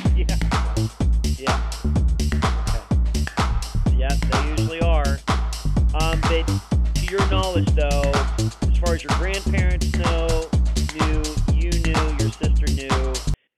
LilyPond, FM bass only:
\new Staff \with { instrumentName = "FM bass" } { \clef bass \time 4/4 \key d \major \tempo 4 = 126 r8 a,,16 a,,16 r8 a,16 r16 a,,16 r16 d,16 r4 d,16~ | d,8 d,16 d,16 r8 d,,16 r8. d,16 r8 d,,16 r16 d,,16 | r8 a,,16 a,,16 r8 a,16 r16 a,,16 r16 d,16 r4 g,,16~ | g,,8 g,,16 g,,16 r8 g,16 r8. g,,16 r8 g,16 r16 g,16 |
r8 a,,16 a,,16 r8 a,16 r16 a,,16 r16 d,16 r4 d,16~ | d,8 d,16 d,16 r8 d,,16 r8. d,16 r8 d,,16 r16 d,,16 | r8 a,,16 a,,16 r8 a,16 r16 a,,16 r16 d,16 r4 g,,16 | }